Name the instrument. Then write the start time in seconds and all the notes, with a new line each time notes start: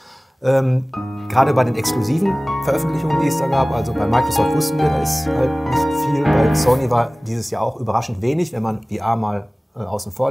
grand piano
0.94 G#2 D#6
1.38 D#3 B3 G#4 C#6
1.84 D#3 B3 G#4 B5
2.26 C#2 A#5
2.47 C#6
2.71 E3 C#4 A#4
3.10 E3 C#4 A#4 A#5
3.52 D#2 G#5
3.95 D#3 C#4 A#4
4.13 A#5
4.36 D#3 C#4 A#4 G#5
4.79 D#2 G5
5.26 D#3 C#4 A#4
5.66 B5
5.72 D#3 C#4 A#4 A#5
6.24 G#1 D#2 G#3 B3 D#4 G#4 G#5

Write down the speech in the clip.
Ähm, gerade bei den exklusiven Veröffentlichungen, die es da gab, also bei Microsoft wussten wir, da ist halt nicht viel. Bei Sony war dieses Jahr auch überraschend wenig, wenn man VR mal äh, außen vor